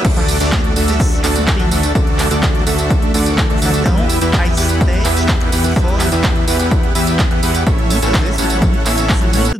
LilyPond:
<<
  \new Staff \with { instrumentName = "Supersaw synth" } { \time 4/4 \key d \major \tempo 4 = 126 <a d' fis' a' d''>8. <a d' fis' a' d''>8. <a d' fis' a' e''>4 <a d' fis' a' d''>8. <a d' fis' a' e''>16 <a d' fis' a' e''>8 | <a d' fis' a' d''>8. <a d' fis' a' d''>8. <a d' fis' a' e''>4 <a d' fis' a' d''>8. <a d' fis' a' e''>16 <a d' fis' a' e''>8 | <b e' g' b' e''>8. <b e' g' b' e''>8. <b e' g' b' fis''>4 <b e' g' b' e''>8. <b e' g' b' fis''>16 <b e' g' b' fis''>8 | <b e' g' b' e''>8. <b e' g' b' e''>8. <b e' g' b' fis''>4 <b e' g' b' e''>8. <b e' g' b' fis''>16 <b e' g' b' fis''>8 |
<cis' e' a' cis''>8. <cis' e' a' cis'' e''>8. <cis' e' a' cis'' fis''>4 <cis' e' a' cis'' e''>8. <cis' e' a' cis'' fis''>16 <cis' e' a' cis'' fis''>8 | }
  \new Staff \with { instrumentName = "Analog synth bass" } { \clef bass \time 4/4 \key d \major d,8. d,8. d,4 d,8. d,16 d,8 | d,8. d,8. d,4 d,8. d,16 d,8 | e,8. e,8. e,4 e,8. e,16 e,8 | e,8. e,8. e,4 e,8. e,16 e,8 |
a,,8. a,,8. a,,4 a,,8. a,,16 a,,8 | }
  \new DrumStaff \with { instrumentName = "Drums" } \drummode { \time 4/4 <cymc hh bd tamb>16 hh16 <hho tamb>16 <hh tamb>16 <hc hh bd tamb>16 hh16 <hho tamb>16 <hh tamb>16 <hh bd tamb>16 hh16 <hc hho tamb>16 <hh tamb>16 <hc hh bd tamb>16 hh16 <hho tamb>16 <hh tamb>16 | <hh bd tamb>16 hh16 <hc hho tamb>16 <hh tamb>16 <hc hh bd tamb>16 hh16 <hho tamb>16 <hh tamb>16 <hh bd tamb>16 hh16 <hho tamb>16 <hh tamb>16 <hc hh bd tamb>16 hh16 <hho tamb>16 <hh tamb>16 | <hh bd tamb>16 hh16 <hho tamb>16 <hh tamb>16 <hc hh bd tamb>16 hh16 <hho tamb>16 <hh tamb>16 <hh bd tamb>16 hh16 <hc hho tamb>16 <hh tamb>16 <hc hh bd tamb>16 hh16 <hho tamb>16 <hh tamb>16 | <hh bd tamb>16 hh16 <hc hho tamb>16 <hh tamb>16 <hc hh bd tamb>16 hh16 <hho tamb>16 <hh tamb>16 <hh bd tamb>16 hh16 <hho tamb>16 <hh tamb>16 <hc hh bd tamb>16 hh16 <hho tamb>16 <hh tamb>16 |
<hh bd tamb>16 hh16 <hho tamb>16 <hh tamb>16 <hc hh bd tamb>16 hh16 <hho tamb>16 <hh tamb>16 <hh bd tamb>16 hh16 <hc hho tamb>16 <hh tamb>16 <hc hh bd tamb>16 hh16 <hho tamb>16 <hh tamb>16 | }
>>